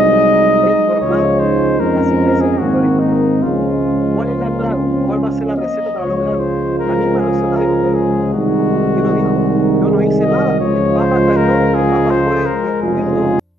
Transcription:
Already playing: C2 F#3 G#3 D#4 D#5
1.01 C#2 F3 G#3 F4 C#5
1.40 D#4 C5
1.80 F2 F3 G#3 C#4 A#4
2.41 G#4
2.58 G#2 D#3 A#3 C4 F#4
2.99 D#4
3.43 C#2 F3 G#3 C#4 F4
4.32 A#3
4.75 C4
5.16 C#4
5.58 A#3 D#5
5.99 C#2 F3 G#3 F4 C#5
6.40 C5
6.79 A#4
7.18 G#4
7.56 A#4
7.94 G#4
8.33 C2 D#3 D#4 F#4
8.73 F#4
9.12 D#4
9.88 G#4
10.22 F#4 D#5
10.60 C#2 F3 G#3 F4 C#5
10.98 C5
11.37 A#4
11.75 G#4
12.10 C5
12.46 A#4
12.82 F1 C#3 F4 G#4

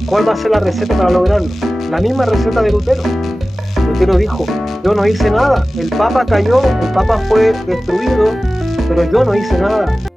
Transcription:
Already playing: D2
0.01 high conga
0.18 A3 D4 E4, bombo rim, high conga, short guiro
0.36 short guiro
0.54 F#2, cowbell, high conga, high timbale, long guiro
0.67 high timbale
0.73 high conga
0.78 low timbale
0.89 D2 A3 D4 F#4, bombo low, bombo rim, high conga, low conga, low timbale, short guiro
1.02 low timbale
1.08 E2, short guiro
1.14 low timbale
1.26 E2, bombo low, cowbell, high conga, long guiro
1.45 high conga
1.62 B3 E4 G4, bombo rim, high conga, short guiro
1.80 short guiro
1.97 G2, cowbell, high conga, long guiro
2.16 high conga
2.33 B1 B3 E4 G4, bombo low, bombo rim, high conga, low timbale, short guiro
2.51 short guiro
2.69 E2, bombo low, cowbell, high conga, long guiro
3.04 B3 E4 G4, bombo rim, high conga, short guiro
3.23 low conga, short guiro
3.41 G2, cowbell, high conga, long guiro
3.59 bombo rim
3.76 B1 B3 E4 G4, bombo low, bombo rim, high conga, low conga, low timbale, short guiro
3.95 short guiro
4.13 D2, bombo low, cowbell, high conga, long guiro
4.31 high conga
4.48 A3 D4 F#4, bombo rim, high conga, short guiro
4.67 short guiro
4.84 F#2, cowbell, high conga, long guiro
5.03 high conga
5.20 A1 A3 D4 F#4, bombo low, bombo rim, high conga, low timbale, short guiro
5.39 short guiro
5.56 D2, bombo low, cowbell, high conga, long guiro
5.74 high conga
5.92 A3 D4 F#4, bombo rim, high conga, short guiro
6.10 high conga, high timbale, short guiro
6.28 F#2, cowbell, high conga, long guiro
6.34 high timbale
6.45 bombo rim, high conga, high timbale
6.58 low timbale
6.63 A1 A3 D4 F#4, bombo low, bombo rim, short guiro
6.70 low timbale
6.81 low conga, low timbale, short guiro
6.94 low timbale
6.99 E1 A4, bombo low, high conga, long guiro
7.18 G4
7.35 G1 B3 E4 G4, bombo rim, high conga, short guiro
7.53 G4, short guiro
7.71 E1 B4, high conga, long guiro
7.89 A4, bombo rim
8.06 B1 B3 E4 G4, bombo low, bombo rim, high conga, short guiro
8.25 G4, short guiro
8.43 A1 F#4, bombo low, high conga, long guiro
8.61 E4
8.78 C2 C4 E4 A4, bombo rim, high conga, short guiro
8.97 short guiro
9.15 A1 G4, high conga, long guiro
9.33 A4, high conga
9.50 E2 C4 E4 G4 A4, bombo low, bombo rim, high conga, short guiro
9.69 short guiro
9.87 B1 A4, bombo low, high conga, long guiro
10.05 G4

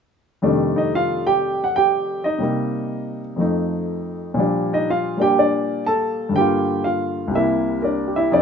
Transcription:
0.42 F2 C3 D#3 G3 A3 D4
0.76 D#4 D#5
0.95 F4 F5
1.27 G4 G5
1.64 F#5
1.76 G4 G5
2.24 D#4 D#5
2.38 C3 G3 A#3
2.43 D#4
3.36 F2 F3 A3
3.41 D#4
4.34 A#2 F3 G3
4.40 D4
4.73 D#4 D#5
4.90 F4 F5
5.17 G3 A#3 D4
5.22 G4 G5
5.39 D4 D5
5.86 A4 A5
6.29 G2
6.33 D3 G5
6.37 A#3 F4 G4
6.84 F4 F5
7.28 C2 C3
7.35 A#3 E4 E5
7.82 D4 A#4 D5
8.07 G4
8.16 E4 E5
8.32 F2 D4 D5

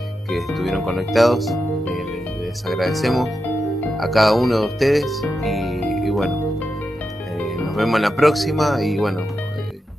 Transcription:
Already playing: G#2 D#5
0.29 C5
0.49 D#3 A#4
0.68 A#4 F5
0.88 A#4
1.08 D#4 F5
1.28 G4
1.47 D#3 F5
1.68 A#4
1.87 C5
2.07 A#4
2.27 D#5
2.67 G4 C5
2.86 D#3 A#4
3.06 A#4 F5
3.26 A#4
3.44 D#4 F5
3.65 G4
3.83 D#3 F5
4.04 A#4
4.23 C5
4.43 A#4
4.63 D#5
5.03 G4 C5
5.23 D#3 A#4
5.43 A#4 F5
5.62 A#4
5.82 D#4 F5
6.03 G4
6.22 D#3 F5
6.42 A#4
6.62 C5
6.81 A#4
7.01 D#5
7.20 G#4
7.40 G4 C5
7.58 D#3 A#4
7.79 A#4 F5
7.99 A#4
8.19 D#4 F5
8.39 G4
8.58 D#3 F5
8.79 A#4
8.99 C5
9.18 A#4
9.38 D#5
9.58 G#4

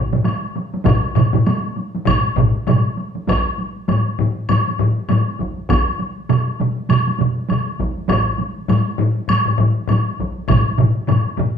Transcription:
0.13 taiko low-mid, taiko mid, taiko high
0.24 taiko high, high woodblock
0.56 taiko high
0.74 taiko high
0.85 taiko, taiko low-mid, taiko mid, taiko high, high woodblock
1.15 taiko low-mid, taiko mid, taiko high, high woodblock
1.33 taiko low-mid, taiko mid, taiko high
1.46 taiko high, high woodblock
1.76 taiko high
1.95 taiko high
2.05 taiko, taiko low-mid, taiko mid, taiko high, high woodblock
2.36 taiko, taiko low-mid, taiko mid, taiko high
2.67 taiko low-mid, taiko mid, taiko high, high woodblock
2.97 taiko high
3.15 taiko high
3.27 taiko, taiko high, high woodblock
3.46 taiko high
3.58 taiko high
3.77 taiko high
3.88 taiko low-mid, taiko high, high woodblock
4.07 taiko high
4.19 taiko low-mid, taiko high
4.49 taiko low-mid, taiko high, high woodblock
4.68 taiko high
4.79 taiko low-mid, taiko high
4.98 taiko high
5.09 taiko low-mid, taiko high, high woodblock
5.27 taiko high
5.39 taiko, taiko high
5.57 taiko high
5.70 taiko, taiko high, high woodblock
5.88 taiko high
5.99 taiko high
6.18 taiko high
6.29 taiko mid, taiko high, high woodblock
6.48 taiko high
6.60 taiko mid, taiko high
6.77 taiko high
6.89 taiko mid, taiko high, high woodblock
7.07 taiko high
7.19 taiko mid, taiko high
7.37 taiko high
7.49 taiko mid, taiko high, high woodblock
7.67 taiko high
7.79 taiko, taiko high
7.97 taiko high
8.09 taiko, taiko low-mid, taiko high, high woodblock
8.27 taiko high
8.39 taiko high
8.58 taiko high
8.68 taiko low-mid, taiko high, high woodblock
8.88 taiko high
8.98 taiko low-mid, taiko high
9.18 taiko high
9.28 taiko low-mid, taiko high, high woodblock
9.46 taiko low-mid
9.58 taiko low-mid, taiko high
9.78 taiko high
9.88 taiko low-mid, taiko high, high woodblock
10.08 taiko high
10.19 taiko, taiko high
10.38 taiko high
10.48 taiko, taiko low-mid, taiko mid, taiko high, high woodblock
10.68 taiko high
10.78 taiko low-mid, taiko mid, taiko high
10.97 taiko high
11.08 taiko low-mid, taiko mid, taiko high, high woodblock
11.27 taiko high
11.38 taiko low-mid, taiko mid, taiko high

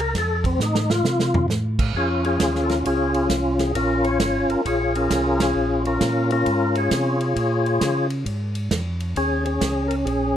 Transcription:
Already playing: C#2
0.00 A#4
0.15 F2 A4, kick, snare, ride
0.44 C4, kick, ride
0.58 A2, snare, hi-hat pedal
0.63 D#4
0.75 snare
0.90 F4, snare
1.03 C3, snare
1.20 snare
1.34 floor tom
1.48 A2, snare, hi-hat pedal
1.79 kick, crash
1.94 F2 C#4 F4 G#4, kick
2.24 C#4 F4 G#4, ride
2.40 D#2, kick, snare, hi-hat pedal, ride
2.55 snare
2.63 A4
2.69 A#4, snare, ride
2.80 F4
2.85 C#2 C#4 F4 G#4, kick, ride
3.14 ride
3.29 C2, kick, snare, hi-hat pedal, ride
3.59 G#4, snare, ride
3.75 A#1 C#4 F4 A#4, kick, ride
4.04 C#5, ride
4.20 G#1 C#5, kick, snare, hi-hat pedal, ride
4.49 G#1 A#4, ride
4.65 A#1 F4 G#4 C#5, kick, ride
4.95 C#4 F4 A#4, ride
5.10 C2, kick, snare, hi-hat pedal, ride
5.40 C#4 F4 G#4, snare, ride
5.55 A#1
5.85 C#4 F4 A#4, ride
6.01 A#2, kick, snare, hi-hat pedal, ride
6.30 C#4 F4 A#4, ride
6.46 G#2, kick, ride
6.75 F4 G#4 C#5, ride
6.91 C3, kick, snare, hi-hat pedal, ride
7.21 ride
7.36 A#2, kick, ride
7.66 ride
7.81 C#3, kick, snare, hi-hat pedal, ride
8.10 ride
8.26 G#2, kick, ride
8.55 ride
8.71 F2, kick, snare, hi-hat pedal, ride
9.00 ride
9.16 D#2 C#4 G#4, kick, ride
9.45 C#4 G#4, ride
9.61 C#2, kick, snare, hi-hat pedal, ride
9.88 A#4, ride
10.05 A#1 C#4 G#4, kick, ride

